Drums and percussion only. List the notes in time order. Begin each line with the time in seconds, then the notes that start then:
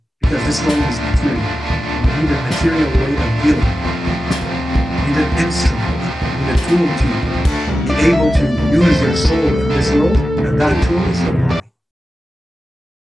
0.24 kick, floor tom
0.45 floor tom
0.69 snare
0.80 floor tom
1.14 kick, floor tom
1.36 floor tom
1.70 floor tom
2.04 kick, floor tom
2.27 floor tom
2.51 snare
2.61 floor tom
2.95 kick, floor tom
3.18 floor tom
3.51 floor tom
3.63 kick
3.85 floor tom
4.07 floor tom
4.31 snare
4.41 floor tom
4.75 kick, floor tom
4.98 floor tom
5.32 floor tom
5.66 kick, floor tom
5.88 floor tom
6.22 floor tom
6.55 kick, snare
6.67 snare
6.89 high tom
7.00 kick, mid tom
7.23 floor tom
7.34 floor tom
7.45 kick, floor tom, crash
7.67 floor tom
8.02 floor tom
8.35 kick, floor tom
8.57 floor tom
8.92 floor tom
9.03 mid tom
9.25 kick, floor tom
9.47 floor tom
9.81 floor tom
10.15 kick, floor tom
10.37 floor tom
10.71 floor tom
10.82 kick, mid tom
11.05 floor tom
11.27 floor tom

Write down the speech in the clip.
because this world is material and you need a material way of dealing with it. You need an instrument, you need a tool to be able to use your soul in this world, and that tool is your body.